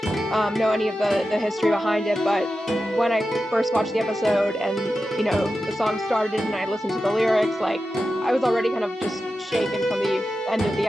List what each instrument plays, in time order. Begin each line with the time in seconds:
0.03 qanun A4, violin A4, violin section A4, riq
0.07 frame drum
0.14 qanun G4 A4
0.21 violin A4
0.55 qanun G4
0.60 violin section G4, violin G4
1.04 qanun G4
1.10 qanun A4, violin section A4, violin A4, riq, frame drum
1.58 violin F#4
1.63 qanun E4, violin section E4, violin E4
2.16 qanun F#4, violin section F#4, riq
2.67 qanun B4, violin section B4, riq, frame drum
3.20 qanun A4, violin section A4, violin A4
3.31 qanun A4 B4
3.37 violin section A4, violin A4
3.75 riq, frame drum
4.01 qanun G4, violin G4
4.25 qanun B4, violin section B4, riq, frame drum
4.29 violin B4
4.77 qanun A4
4.85 qanun A4
4.96 qanun A4, violin C#5
5.02 qanun A4
5.07 violin B4
5.11 qanun A4
5.16 violin A4, qanun A4
5.25 violin B4
5.31 qanun A4, violin A4, violin section A4, riq, frame drum
5.38 qanun A4
5.46 qanun A4
5.55 qanun A4
5.63 qanun A4
5.71 qanun A4
5.85 violin section G4, violin G4, qanun G4
6.37 violin A4, qanun A4, violin section A4, riq, frame drum
6.89 qanun F#4, violin F#4
6.94 violin section F#4, qanun F#4
7.05 qanun F#4
7.10 qanun F#4
7.20 qanun F#4
7.28 qanun F#4
7.42 qanun E4, violin E4, riq
7.53 violin F#4
7.60 violin E4
7.69 violin F#4
7.76 violin E4
7.85 violin F#4
7.91 violin E4, qanun F#4
7.97 violin F#4, riq, frame drum
8.08 violin E4
8.45 qanun F#4
8.50 violin F#4, violin section F#4
9.02 riq, frame drum
9.49 qanun B4, violin section C#5
9.54 violin section B4, violin B4, riq, frame drum
9.60 qanun B4
9.66 qanun B4
9.74 qanun B4
9.82 qanun B4
9.91 qanun B4
10.04 qanun A4, violin A4
10.59 qanun A4, violin section A4, violin A4, riq, frame drum
10.67 qanun A4
10.73 qanun A4
10.83 qanun A4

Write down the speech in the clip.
um, know any of the the history behind it. But when I first watched the episode, and you know, the song started, and I listened to the lyrics, like I was already kind of just shaken from the end of the